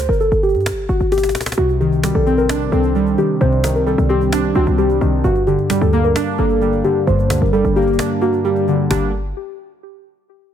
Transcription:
0.09 G1 A#4, cajon slap
0.20 A4, cajon slap
0.32 G1, cajon slap
0.43 G4, cajon slap
0.49 cajon slap
0.55 G2, cajon slap
0.60 cajon slap
0.66 cajon slap
0.72 G1
0.78 cajon slap
0.89 G1 F#4, cajon slap
1.00 G1, cajon slap
1.12 G4, cajon slap
1.18 cajon slap
1.23 cajon slap
1.29 cajon slap
1.35 cajon slap
1.41 cajon slap
1.46 cajon slap
1.52 cajon slap
1.57 C2 C3 F#4
1.69 cajon slap
1.80 D#3 G4, cajon slap
1.92 cajon slap
2.03 G3, cajon slap
2.15 A#1 A4, cajon slap
2.26 C4, cajon slap
2.38 A#4, cajon slap
2.49 D4, cajon slap
2.61 cajon slap
2.72 C2 C4 A4, cajon slap
2.83 cajon slap
2.95 G3, cajon slap
3.07 cajon slap
3.18 D#3 G4, cajon slap
3.41 C2 C3 C5, cajon slap
3.52 cajon slap
3.64 D#3, cajon slap
3.76 A#4, cajon slap
3.86 G3 A4, cajon slap
3.98 C2, cajon slap
4.09 C4 G4, cajon slap
4.21 cajon slap
4.32 D4, cajon slap
4.44 cajon slap
4.55 C2 C4 F#4, cajon slap
4.66 C2, cajon slap
4.78 G3 G4, cajon slap
4.90 cajon slap
5.01 C2 D#3, cajon slap
5.24 G1 G2 F#4, cajon slap
5.36 cajon slap
5.47 D3 G4, cajon slap
5.59 cajon slap
5.70 G3, cajon slap
5.81 D2 A4, cajon slap
5.93 A#3, cajon slap
6.04 A#4, cajon slap
6.16 D4, cajon slap
6.28 cajon slap
6.38 G1 A#3 A4, cajon slap
6.50 cajon slap
6.61 G3, cajon slap
6.73 cajon slap
6.84 D3 G4, cajon slap
7.07 G1 G2 C5, cajon slap
7.19 cajon slap
7.30 D2 D3, cajon slap
7.41 G1 A#4
7.46 cajon slap
7.53 G3 A4, cajon slap
7.65 G1, cajon slap
7.76 A#3 G4, cajon slap
7.82 cajon slap
7.87 cajon slap
7.93 cajon slap
7.99 D4, cajon slap
8.11 cajon slap
8.21 A#3 F#4, cajon slap
8.33 cajon slap
8.44 G3 G4, cajon slap
8.56 cajon slap
8.68 D3, cajon slap
8.90 G1 D3 G3 A#3 D4 G4, cajon bass, cajon slap

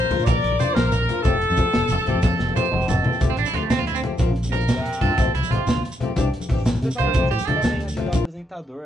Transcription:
Already playing: A#4 C5
0.03 high conga, low conga
0.10 D2 F3 A#3 D4 F4, closed hi-hat, low conga
0.19 A#2, low conga, shekere
0.25 A#4 D5, kick, closed hi-hat, muted conga, high conga, low conga, shekere
0.35 low conga
0.44 A#1, closed hi-hat, low conga
0.52 high conga, low conga
0.59 F3 A#3 D4 C5, closed hi-hat, muted conga, low conga, shekere
0.64 F4
0.74 A#1 A#4, snare, closed hi-hat, high conga, shekere
0.84 low conga
0.92 A#1 A#4, closed hi-hat, muted conga, low conga, shekere
1.00 high conga, low conga
1.09 F3 A#3 D4 F4, closed hi-hat, low conga, shekere
1.23 F1 F3 A3 C4 G4 A4, kick, closed hi-hat, muted conga, high conga, shekere
1.34 low conga
1.41 closed hi-hat
1.50 F2, high conga, shekere
1.57 F3 A3 C4 G4, kick, closed hi-hat, muted conga, low conga, shekere
1.74 F1, snare, closed hi-hat, high conga
1.82 low conga
1.88 F1 A4, closed hi-hat, muted conga, shekere
1.98 high conga, shekere
2.05 A1 F3 A3 C4 G4, closed hi-hat, low conga, shekere
2.15 F2
2.22 A4, kick, snare, muted conga, high conga, low conga, shekere
2.32 low conga
2.39 F1, snare
2.48 high conga
2.54 F3 A3 C4 G4 C5, muted conga, low conga, shekere
2.64 shekere
2.72 F1, mid tom, high conga
2.81 low conga, shekere
2.88 F1 A4, mid tom, muted conga, shekere
2.98 high conga, low conga
3.04 F3 A3 C4 G4, floor tom, low conga
3.13 shekere
3.20 F1 F3 A3 C4 G4, kick, closed hi-hat, muted conga, shekere
3.30 C2 C4, low conga
3.37 A1 D4, closed hi-hat, shekere
3.46 E4, high conga, shekere
3.53 D2 F3 A3 C4 F4 G4, closed hi-hat, low conga
3.63 A3
3.70 D2 C4, snare, closed hi-hat, muted conga, shekere
3.79 F4, high conga, low conga
3.87 E4, closed hi-hat, shekere
3.95 C4, shekere
4.02 F3 A3 C4 G4, closed hi-hat, low conga
4.12 high conga, low conga
4.18 A#1 F3 A#3 D4 F4, kick, closed hi-hat, muted conga, low conga, shekere
4.29 low conga
4.36 closed hi-hat
4.43 high conga, shekere
4.51 F3 A#3 D4 A#4, closed hi-hat, low conga
4.60 shekere
4.68 snare, closed hi-hat, muted conga, low conga, shekere
4.77 high conga, low conga
4.85 closed hi-hat, shekere
4.93 shekere
5.01 G2 F3 A#3 D4 F4 A4, kick, closed hi-hat, low conga
5.09 high conga, low conga
5.18 A1 F3 A3 C4 G4, kick, closed hi-hat, muted conga, shekere
5.26 A1, low conga
5.35 C2 E4, closed hi-hat, shekere
5.43 high conga, shekere
5.50 A1 F3 A3 C4 F4 G4, closed hi-hat, low conga
5.67 D2, snare, closed hi-hat, muted conga, shekere
5.76 high conga, low conga
5.85 closed hi-hat, shekere
5.92 shekere
6.00 F3 A3 C4 G4, closed hi-hat, low conga
6.08 high conga, low conga
6.16 C2 E3 C4 D4 G4, kick, closed hi-hat, muted conga, low conga, shekere
6.25 low conga
6.33 closed hi-hat
6.40 high conga, shekere
6.49 A1 E3 C4 D4, kick, closed hi-hat, low conga
6.53 G4
6.58 shekere
6.66 snare, closed hi-hat, muted conga, low conga, shekere
6.75 high conga, low conga, shekere
6.82 C3, closed hi-hat, shekere
6.91 shekere
6.98 C2 E3 C4 D4 C5, closed hi-hat, low conga
7.03 G4, high conga, low conga
7.14 F2 F3 A3 C4 G4, kick, closed hi-hat, muted conga, shekere
7.22 C2, low conga
7.31 A2 G4, closed hi-hat, shekere
7.39 high conga, shekere
7.47 D3 F3 A3 C4 G4 A4, closed hi-hat, low conga
7.62 D2, snare, closed hi-hat, muted conga, shekere
7.72 high conga, low conga
7.80 closed hi-hat, shekere
7.88 shekere
7.97 F3 A3 C4 G4, closed hi-hat, low conga
8.06 high conga, low conga
8.13 A#1 A#3 D4 F4, kick, closed hi-hat, muted conga, low conga, shekere

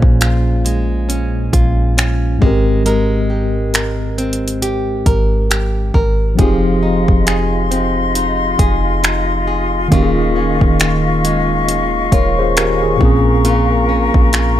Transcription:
Already playing: A#2 A#3 C#4 F4 G#4 C5
0.02 A#1, kick
0.21 F4, finger snap, closed hi-hat
0.65 G#3, closed hi-hat
1.09 C#4, closed hi-hat
1.53 A#1 F4, kick, closed hi-hat
1.97 C#4, finger snap, closed hi-hat
2.38 G#1 G#2 G#3, kick
2.42 C4 G4
2.46 A#4
2.86 G#3 A#4, closed hi-hat
3.30 G4
3.74 A#4, finger snap, closed hi-hat
4.18 C4, closed hi-hat
4.33 closed hi-hat
4.48 closed hi-hat
4.62 G4, closed hi-hat
5.06 G#1 A#4, kick, closed hi-hat
5.50 G4, finger snap, closed hi-hat
5.94 G#1 A#4, kick
6.35 F1 F3 C4 F4 G#4 D#5 F5 C6, kick, closed hi-hat
6.39 D#4 G4 G#4
6.83 D#4
7.08 F1, kick
7.27 G#4, finger snap, closed hi-hat
7.71 C4, closed hi-hat
8.15 D#4, closed hi-hat
8.59 F1 G#4, kick, closed hi-hat
9.03 D#4, finger snap, closed hi-hat
9.47 G#4
9.88 D#1 D#3 A#3 C#4 D#5 C#6, kick, closed hi-hat
9.92 F4 G4
10.03 G#4
10.36 C#4
10.61 D#1, kick
10.80 F4, finger snap, closed hi-hat
11.24 G#3, closed hi-hat
11.68 C#4, closed hi-hat
12.12 D#1 F4 A#4 C#5, kick, closed hi-hat
12.39 G#4 C5
12.56 C#4 G4 A#4, finger snap, closed hi-hat
12.83 F4 G#4
12.97 A#1 A#2 A#3 A#4 A#5, kick
13.01 C4 C#4 G#4
13.45 A#2 F4, closed hi-hat
13.89 C#4
14.14 A#1, kick
14.33 F4, finger snap, closed hi-hat

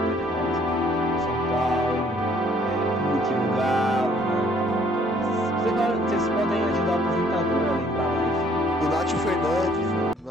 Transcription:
Already playing: G4
0.11 E2 E3 B3 D4
2.03 G2 F3 A3 G4
3.95 F4
5.87 F2 E4 G4
7.79 E2 E3 B3 D4 G4
9.71 G2 F3 A3 B3

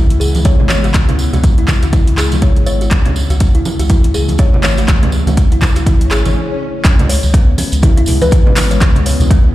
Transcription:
Already playing: C#2 C#3 G#3 B3 E4
0.10 closed hi-hat, muted conga
0.20 C#2 G#4, tambourine
0.35 closed hi-hat, tambourine, high conga
0.45 C#5, kick, closed hi-hat, tambourine
0.60 G#1, muted conga, low conga
0.69 C#5, clap, tambourine, high conga
0.84 F#4, closed hi-hat, tambourine
0.94 C#2, kick, clap, closed hi-hat, tambourine, muted conga, high conga
1.09 C#4, closed hi-hat, low conga
1.19 tambourine
1.33 C#2 F#4, closed hi-hat, tambourine, muted conga, high conga, low conga
1.44 kick, closed hi-hat, tambourine
1.58 E4, closed hi-hat
1.68 kick, clap, tambourine, muted conga, high conga
1.83 C#2 F#4, closed hi-hat, tambourine
1.93 E4, kick, closed hi-hat, tambourine, high conga
2.07 closed hi-hat, muted conga
2.17 C#2 G#4, clap, tambourine
2.32 closed hi-hat, tambourine, high conga, low conga
2.42 C#5, kick, closed hi-hat, high conga
2.56 G#1, closed hi-hat, muted conga
2.66 C#5, tambourine
2.81 F#4, closed hi-hat, tambourine
2.91 C#2 C#3 E3 A3, kick, clap, closed hi-hat, muted conga, high conga
3.06 C#4, closed hi-hat, low conga
3.16 tambourine
3.30 C#2 F#4, closed hi-hat, tambourine, muted conga
3.40 kick, closed hi-hat, tambourine
3.55 E4, closed hi-hat
3.65 tambourine, muted conga, high conga
3.79 C#2 F#4, closed hi-hat, tambourine
3.90 E4, kick, closed hi-hat, tambourine, high conga
4.04 closed hi-hat, muted conga
4.14 C#2 G#4, tambourine
4.28 closed hi-hat, tambourine, high conga
4.38 C#5, kick, closed hi-hat, tambourine
4.54 G#1, muted conga, low conga
4.63 C#5, clap, tambourine, high conga
4.77 F#4, closed hi-hat, tambourine
4.88 C#2, kick, clap, closed hi-hat, tambourine, muted conga, high conga
5.03 C#4, closed hi-hat, low conga
5.12 tambourine
5.27 C#2 F#4, closed hi-hat, tambourine, muted conga, high conga, low conga
5.37 kick, closed hi-hat, tambourine
5.52 E4, closed hi-hat
5.61 kick, clap, tambourine, muted conga, high conga
5.76 C#2 F#4, closed hi-hat, tambourine
5.86 E4, kick, closed hi-hat, tambourine, swell, high conga
6.01 closed hi-hat, muted conga
6.10 G#1 G#4, clap, tambourine
6.25 closed hi-hat, tambourine, high conga, low conga
6.85 C#2 C#3 G#3 B3 C#4 E4, kick, clap, closed hi-hat, tambourine, muted conga, high conga
6.99 closed hi-hat, low conga
7.09 C#5, open hi-hat, tambourine
7.23 C#2, tambourine, muted conga
7.34 B3, kick, closed hi-hat, tambourine
7.58 C#4, open hi-hat, tambourine, muted conga, high conga
7.72 C#2, closed hi-hat, tambourine
7.82 E4, kick, closed hi-hat, tambourine, high conga
7.97 E4, closed hi-hat, muted conga
8.06 C#2, open hi-hat, tambourine, low conga
8.21 B4, closed hi-hat, tambourine, high conga
8.31 kick, closed hi-hat, tambourine
8.46 G#1 C#4, muted conga, low conga
8.56 clap, open hi-hat, tambourine, high conga
8.71 C#5, closed hi-hat, tambourine
8.80 C#2 C#4, kick, clap, closed hi-hat, tambourine, muted conga, high conga
8.95 closed hi-hat, low conga
9.06 C#5, open hi-hat, tambourine
9.20 C#2, closed hi-hat, tambourine, muted conga, high conga, low conga
9.31 B3, kick, closed hi-hat

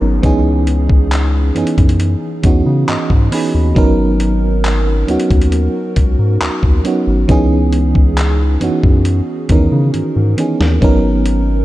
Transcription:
Already playing: F#3 B3 C#4 D#4 G#4 A#4, downlifter
0.02 G#1
0.22 C#2 E3 B3 C#4 D#4 G#4, kick, closed hi-hat
0.67 closed hi-hat
0.90 kick
1.12 clap, closed hi-hat
1.55 F#2 E3 B3 C#4 D#4 G#4, closed hi-hat
1.67 closed hi-hat
1.78 F#2, kick, closed hi-hat
1.89 closed hi-hat
2.00 closed hi-hat
2.43 E2 E3 B3 C#4 D#4 F#4, kick, closed hi-hat
2.66 C#3
2.88 G#2 D#5, clap, closed hi-hat
3.10 G#2, kick
3.31 E3 B3 C#4 D#4 G#4 B5, open hi-hat
3.55 D#2
3.75 G#1 F#3 B3 C#4 D#4 A#4, kick, closed hi-hat
4.20 closed hi-hat
4.65 clap, closed hi-hat
5.07 D#2 F#3 B3 C#4 D#4 F#4, closed hi-hat
5.20 closed hi-hat
5.31 D#2, kick, closed hi-hat
5.41 closed hi-hat
5.52 closed hi-hat
5.96 C#2, kick, closed hi-hat
6.19 G#2
6.41 D#2, clap, closed hi-hat
6.63 D#2, kick
6.84 F#3 B3 C#4 D#4 F#4, closed hi-hat
7.07 G#1
7.28 C#2 E3 B3 C#4 D#4 G#4, kick, closed hi-hat
7.73 closed hi-hat
7.95 kick
8.18 clap, closed hi-hat
8.60 F#2 E3 B3 C#4 D#4 F#4, closed hi-hat
8.84 F#2, kick
9.05 closed hi-hat
9.49 E2 D#3 B3 C#4 D#4 A#4, kick, closed hi-hat
9.55 E3
9.72 C#3
9.94 G#2, closed hi-hat
10.16 G#2
10.37 E3 B3 C#4 D#4 G#4, closed hi-hat
10.60 D#2, snare
10.81 G#1 F#3 B3 C#4 D#4 A#4, kick, closed hi-hat
11.26 closed hi-hat

